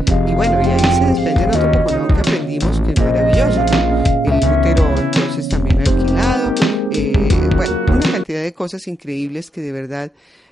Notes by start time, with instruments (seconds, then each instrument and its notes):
0.07 analog synth bass F1, tine electric piano F3 C4 G4 G#4, kick, closed hi-hat
0.11 tine electric piano D#5, soft synth lead F5
0.44 horn section F3 F4, closed hi-hat
0.64 tine electric piano F3 C4 G4 G#4, soft synth lead G5, closed hi-hat
0.68 tine electric piano F5
0.79 closed hi-hat
0.84 snare
1.00 tine electric piano F3 C4 G4 G#4
1.05 tine electric piano C5
1.17 analog synth bass G#1, soft synth lead F5, open hi-hat
1.36 analog synth bass G#1, kick, closed hi-hat
1.52 analog synth bass D#2, horn section C#3 C#4, tine electric piano D#3 A#3 F4 F#4, soft synth lead D#5, closed hi-hat
1.56 tine electric piano C5
1.62 tine electric piano C#5
1.73 kick
1.88 analog synth bass C2, horn section D#3 D#4, closed hi-hat
2.10 analog synth bass C2, kick
2.24 snare, closed hi-hat
2.61 analog synth bass A1, closed hi-hat
2.96 analog synth bass A#1, tine electric piano A#2 A#3 C#4 G#4, soft synth lead D#5, kick, closed hi-hat
3.01 tine electric piano C5
3.33 horn section F3 F4, kick, closed hi-hat
3.53 tine electric piano A#2 A#3 C#4 G#4, soft synth lead F5, closed hi-hat
3.58 tine electric piano D#5
3.67 closed hi-hat
3.72 soft synth lead F5, snare
3.89 tine electric piano A#2 A#3 C#4 G#4
3.93 tine electric piano D#5
4.05 analog synth bass C#2, kick, closed hi-hat
4.27 analog synth bass C#2, soft synth lead E5
4.41 analog synth bass C#2, tine electric piano C#3 E3 B3 C#4, horn section D#3 C#4, closed hi-hat
4.45 tine electric piano C#5
4.77 horn section E3 E4, kick, closed hi-hat
4.97 closed hi-hat
5.13 snare, closed hi-hat
5.51 analog synth bass E1, closed hi-hat
5.71 kick
5.86 analog synth bass F1, horn section D#3 C4 G4, tine electric piano G#3 C4 D#4 G4 C5, kick, closed hi-hat
6.08 closed hi-hat
6.23 closed hi-hat
6.44 analog synth bass G#1, tine electric piano A#3 A#4
6.57 tine electric piano G#4, closed hi-hat
6.61 tine electric piano G#3, snare
6.94 analog synth bass G#1, closed hi-hat
7.14 analog synth bass G#1, tine electric piano G3 G4, kick
7.30 analog synth bass D#2, horn section C#3 A#3 F#4, tine electric piano F#3 C#4 F4 F#4, kick, closed hi-hat
7.51 kick
7.66 analog synth bass D#2, tine electric piano A#3 A#4, closed hi-hat
7.88 analog synth bass D#2, kick
8.02 snare, closed hi-hat